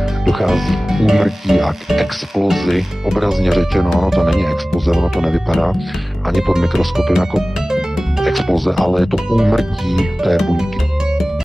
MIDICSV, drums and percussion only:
0, 0, Header, 1, 2, 480
1, 0, Start_track
1, 0, Key_signature, 1, "major"
1, 0, Tempo, 404313
1, 1296, Time_signature, 4, 2, 24, 8
1, 13571, End_track
2, 0, Start_track
2, 0, Title_t, "Drums"
2, 90, Note_on_c, 9, 73, 66
2, 104, Note_on_c, 9, 63, 33
2, 209, Note_off_c, 9, 73, 0
2, 223, Note_off_c, 9, 63, 0
2, 329, Note_on_c, 9, 74, 75
2, 331, Note_on_c, 9, 75, 69
2, 335, Note_on_c, 9, 56, 113
2, 344, Note_on_c, 9, 63, 37
2, 344, Note_on_c, 9, 64, 83
2, 448, Note_off_c, 9, 74, 0
2, 450, Note_off_c, 9, 75, 0
2, 454, Note_off_c, 9, 56, 0
2, 463, Note_off_c, 9, 63, 0
2, 463, Note_off_c, 9, 64, 0
2, 581, Note_on_c, 9, 63, 34
2, 581, Note_on_c, 9, 64, 74
2, 700, Note_off_c, 9, 63, 0
2, 700, Note_off_c, 9, 64, 0
2, 810, Note_on_c, 9, 73, 72
2, 812, Note_on_c, 9, 56, 68
2, 817, Note_on_c, 9, 63, 87
2, 929, Note_off_c, 9, 73, 0
2, 931, Note_off_c, 9, 56, 0
2, 936, Note_off_c, 9, 63, 0
2, 1049, Note_on_c, 9, 73, 68
2, 1059, Note_on_c, 9, 63, 92
2, 1168, Note_off_c, 9, 73, 0
2, 1178, Note_off_c, 9, 63, 0
2, 1287, Note_on_c, 9, 74, 102
2, 1291, Note_on_c, 9, 75, 97
2, 1293, Note_on_c, 9, 56, 107
2, 1293, Note_on_c, 9, 63, 99
2, 1405, Note_off_c, 9, 74, 0
2, 1409, Note_off_c, 9, 75, 0
2, 1411, Note_off_c, 9, 56, 0
2, 1411, Note_off_c, 9, 63, 0
2, 1772, Note_on_c, 9, 75, 95
2, 1773, Note_on_c, 9, 74, 102
2, 1775, Note_on_c, 9, 63, 103
2, 1778, Note_on_c, 9, 56, 92
2, 1891, Note_off_c, 9, 75, 0
2, 1892, Note_off_c, 9, 74, 0
2, 1893, Note_off_c, 9, 63, 0
2, 1897, Note_off_c, 9, 56, 0
2, 2251, Note_on_c, 9, 75, 99
2, 2255, Note_on_c, 9, 56, 101
2, 2256, Note_on_c, 9, 74, 106
2, 2257, Note_on_c, 9, 63, 104
2, 2370, Note_off_c, 9, 75, 0
2, 2374, Note_off_c, 9, 56, 0
2, 2375, Note_off_c, 9, 74, 0
2, 2376, Note_off_c, 9, 63, 0
2, 2971, Note_on_c, 9, 75, 94
2, 2973, Note_on_c, 9, 74, 102
2, 2976, Note_on_c, 9, 56, 108
2, 2984, Note_on_c, 9, 63, 104
2, 3090, Note_off_c, 9, 75, 0
2, 3092, Note_off_c, 9, 74, 0
2, 3094, Note_off_c, 9, 56, 0
2, 3102, Note_off_c, 9, 63, 0
2, 3212, Note_on_c, 9, 60, 68
2, 3217, Note_on_c, 9, 75, 61
2, 3221, Note_on_c, 9, 63, 32
2, 3331, Note_off_c, 9, 60, 0
2, 3336, Note_off_c, 9, 75, 0
2, 3340, Note_off_c, 9, 63, 0
2, 3456, Note_on_c, 9, 60, 36
2, 3465, Note_on_c, 9, 63, 35
2, 3575, Note_off_c, 9, 60, 0
2, 3584, Note_off_c, 9, 63, 0
2, 3694, Note_on_c, 9, 60, 55
2, 3701, Note_on_c, 9, 63, 58
2, 3813, Note_off_c, 9, 60, 0
2, 3820, Note_off_c, 9, 63, 0
2, 3945, Note_on_c, 9, 63, 33
2, 4064, Note_off_c, 9, 63, 0
2, 4172, Note_on_c, 9, 75, 60
2, 4176, Note_on_c, 9, 60, 68
2, 4179, Note_on_c, 9, 63, 34
2, 4179, Note_on_c, 9, 64, 87
2, 4290, Note_off_c, 9, 75, 0
2, 4294, Note_off_c, 9, 60, 0
2, 4298, Note_off_c, 9, 63, 0
2, 4298, Note_off_c, 9, 64, 0
2, 4415, Note_on_c, 9, 60, 31
2, 4421, Note_on_c, 9, 63, 35
2, 4421, Note_on_c, 9, 64, 73
2, 4534, Note_off_c, 9, 60, 0
2, 4539, Note_off_c, 9, 63, 0
2, 4539, Note_off_c, 9, 64, 0
2, 4659, Note_on_c, 9, 60, 69
2, 4659, Note_on_c, 9, 61, 85
2, 4659, Note_on_c, 9, 63, 77
2, 4778, Note_off_c, 9, 60, 0
2, 4778, Note_off_c, 9, 61, 0
2, 4778, Note_off_c, 9, 63, 0
2, 4898, Note_on_c, 9, 60, 35
2, 4898, Note_on_c, 9, 63, 84
2, 5017, Note_off_c, 9, 60, 0
2, 5017, Note_off_c, 9, 63, 0
2, 5135, Note_on_c, 9, 75, 66
2, 5138, Note_on_c, 9, 60, 68
2, 5144, Note_on_c, 9, 63, 33
2, 5254, Note_off_c, 9, 75, 0
2, 5257, Note_off_c, 9, 60, 0
2, 5263, Note_off_c, 9, 63, 0
2, 5376, Note_on_c, 9, 63, 35
2, 5379, Note_on_c, 9, 60, 39
2, 5494, Note_off_c, 9, 63, 0
2, 5497, Note_off_c, 9, 60, 0
2, 5613, Note_on_c, 9, 63, 59
2, 5619, Note_on_c, 9, 60, 60
2, 5732, Note_off_c, 9, 63, 0
2, 5738, Note_off_c, 9, 60, 0
2, 5852, Note_on_c, 9, 63, 36
2, 5854, Note_on_c, 9, 75, 67
2, 5971, Note_off_c, 9, 63, 0
2, 5973, Note_off_c, 9, 75, 0
2, 6096, Note_on_c, 9, 60, 67
2, 6099, Note_on_c, 9, 63, 32
2, 6215, Note_off_c, 9, 60, 0
2, 6217, Note_off_c, 9, 63, 0
2, 6334, Note_on_c, 9, 60, 30
2, 6341, Note_on_c, 9, 63, 32
2, 6453, Note_off_c, 9, 60, 0
2, 6460, Note_off_c, 9, 63, 0
2, 6573, Note_on_c, 9, 60, 68
2, 6573, Note_on_c, 9, 61, 83
2, 6575, Note_on_c, 9, 75, 63
2, 6579, Note_on_c, 9, 63, 82
2, 6692, Note_off_c, 9, 60, 0
2, 6692, Note_off_c, 9, 61, 0
2, 6694, Note_off_c, 9, 75, 0
2, 6698, Note_off_c, 9, 63, 0
2, 6820, Note_on_c, 9, 63, 83
2, 6938, Note_off_c, 9, 63, 0
2, 7055, Note_on_c, 9, 75, 70
2, 7057, Note_on_c, 9, 60, 66
2, 7058, Note_on_c, 9, 63, 33
2, 7174, Note_off_c, 9, 75, 0
2, 7176, Note_off_c, 9, 60, 0
2, 7176, Note_off_c, 9, 63, 0
2, 7295, Note_on_c, 9, 60, 39
2, 7300, Note_on_c, 9, 63, 35
2, 7414, Note_off_c, 9, 60, 0
2, 7418, Note_off_c, 9, 63, 0
2, 7533, Note_on_c, 9, 60, 55
2, 7535, Note_on_c, 9, 63, 61
2, 7652, Note_off_c, 9, 60, 0
2, 7654, Note_off_c, 9, 63, 0
2, 7777, Note_on_c, 9, 63, 34
2, 7896, Note_off_c, 9, 63, 0
2, 8017, Note_on_c, 9, 60, 70
2, 8019, Note_on_c, 9, 63, 36
2, 8019, Note_on_c, 9, 64, 83
2, 8020, Note_on_c, 9, 75, 65
2, 8136, Note_off_c, 9, 60, 0
2, 8137, Note_off_c, 9, 63, 0
2, 8137, Note_off_c, 9, 64, 0
2, 8138, Note_off_c, 9, 75, 0
2, 8260, Note_on_c, 9, 63, 34
2, 8260, Note_on_c, 9, 64, 74
2, 8261, Note_on_c, 9, 60, 33
2, 8379, Note_off_c, 9, 63, 0
2, 8379, Note_off_c, 9, 64, 0
2, 8380, Note_off_c, 9, 60, 0
2, 8501, Note_on_c, 9, 60, 71
2, 8501, Note_on_c, 9, 61, 81
2, 8501, Note_on_c, 9, 63, 76
2, 8619, Note_off_c, 9, 60, 0
2, 8619, Note_off_c, 9, 61, 0
2, 8620, Note_off_c, 9, 63, 0
2, 8739, Note_on_c, 9, 60, 35
2, 8741, Note_on_c, 9, 63, 85
2, 8858, Note_off_c, 9, 60, 0
2, 8860, Note_off_c, 9, 63, 0
2, 8978, Note_on_c, 9, 75, 70
2, 8979, Note_on_c, 9, 60, 67
2, 8985, Note_on_c, 9, 63, 34
2, 9097, Note_off_c, 9, 75, 0
2, 9098, Note_off_c, 9, 60, 0
2, 9104, Note_off_c, 9, 63, 0
2, 9220, Note_on_c, 9, 63, 35
2, 9227, Note_on_c, 9, 60, 37
2, 9339, Note_off_c, 9, 63, 0
2, 9346, Note_off_c, 9, 60, 0
2, 9465, Note_on_c, 9, 63, 61
2, 9466, Note_on_c, 9, 60, 59
2, 9584, Note_off_c, 9, 63, 0
2, 9585, Note_off_c, 9, 60, 0
2, 9696, Note_on_c, 9, 75, 63
2, 9706, Note_on_c, 9, 63, 36
2, 9815, Note_off_c, 9, 75, 0
2, 9825, Note_off_c, 9, 63, 0
2, 9943, Note_on_c, 9, 60, 71
2, 9946, Note_on_c, 9, 63, 32
2, 10062, Note_off_c, 9, 60, 0
2, 10065, Note_off_c, 9, 63, 0
2, 10183, Note_on_c, 9, 60, 33
2, 10187, Note_on_c, 9, 63, 35
2, 10302, Note_off_c, 9, 60, 0
2, 10306, Note_off_c, 9, 63, 0
2, 10418, Note_on_c, 9, 75, 67
2, 10422, Note_on_c, 9, 60, 66
2, 10422, Note_on_c, 9, 61, 82
2, 10424, Note_on_c, 9, 63, 78
2, 10537, Note_off_c, 9, 75, 0
2, 10541, Note_off_c, 9, 60, 0
2, 10541, Note_off_c, 9, 61, 0
2, 10543, Note_off_c, 9, 63, 0
2, 10668, Note_on_c, 9, 63, 78
2, 10787, Note_off_c, 9, 63, 0
2, 10898, Note_on_c, 9, 60, 67
2, 10899, Note_on_c, 9, 75, 67
2, 10911, Note_on_c, 9, 63, 31
2, 11017, Note_off_c, 9, 60, 0
2, 11018, Note_off_c, 9, 75, 0
2, 11030, Note_off_c, 9, 63, 0
2, 11136, Note_on_c, 9, 60, 37
2, 11152, Note_on_c, 9, 63, 33
2, 11255, Note_off_c, 9, 60, 0
2, 11270, Note_off_c, 9, 63, 0
2, 11373, Note_on_c, 9, 60, 59
2, 11391, Note_on_c, 9, 63, 61
2, 11491, Note_off_c, 9, 60, 0
2, 11510, Note_off_c, 9, 63, 0
2, 11633, Note_on_c, 9, 63, 35
2, 11752, Note_off_c, 9, 63, 0
2, 11852, Note_on_c, 9, 60, 65
2, 11855, Note_on_c, 9, 75, 64
2, 11869, Note_on_c, 9, 63, 35
2, 11869, Note_on_c, 9, 64, 82
2, 11970, Note_off_c, 9, 60, 0
2, 11974, Note_off_c, 9, 75, 0
2, 11988, Note_off_c, 9, 63, 0
2, 11988, Note_off_c, 9, 64, 0
2, 12096, Note_on_c, 9, 60, 31
2, 12109, Note_on_c, 9, 63, 32
2, 12215, Note_off_c, 9, 60, 0
2, 12227, Note_off_c, 9, 63, 0
2, 12340, Note_on_c, 9, 60, 70
2, 12340, Note_on_c, 9, 61, 85
2, 12346, Note_on_c, 9, 63, 82
2, 12458, Note_off_c, 9, 60, 0
2, 12458, Note_off_c, 9, 61, 0
2, 12465, Note_off_c, 9, 63, 0
2, 12577, Note_on_c, 9, 60, 36
2, 12580, Note_on_c, 9, 63, 84
2, 12696, Note_off_c, 9, 60, 0
2, 12699, Note_off_c, 9, 63, 0
2, 12810, Note_on_c, 9, 75, 71
2, 12822, Note_on_c, 9, 63, 33
2, 12823, Note_on_c, 9, 60, 66
2, 12929, Note_off_c, 9, 75, 0
2, 12941, Note_off_c, 9, 63, 0
2, 12942, Note_off_c, 9, 60, 0
2, 13062, Note_on_c, 9, 60, 36
2, 13065, Note_on_c, 9, 63, 34
2, 13181, Note_off_c, 9, 60, 0
2, 13183, Note_off_c, 9, 63, 0
2, 13298, Note_on_c, 9, 60, 56
2, 13299, Note_on_c, 9, 63, 62
2, 13416, Note_off_c, 9, 60, 0
2, 13417, Note_off_c, 9, 63, 0
2, 13534, Note_on_c, 9, 75, 67
2, 13571, Note_off_c, 9, 75, 0
2, 13571, End_track
0, 0, End_of_file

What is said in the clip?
Dochází k úmrtí a k explozi, obrazně řečeno, ono to není exploze, ono to nevypadá ani pod mikroskopem jako exploze, ale je to úmrtí té buňky.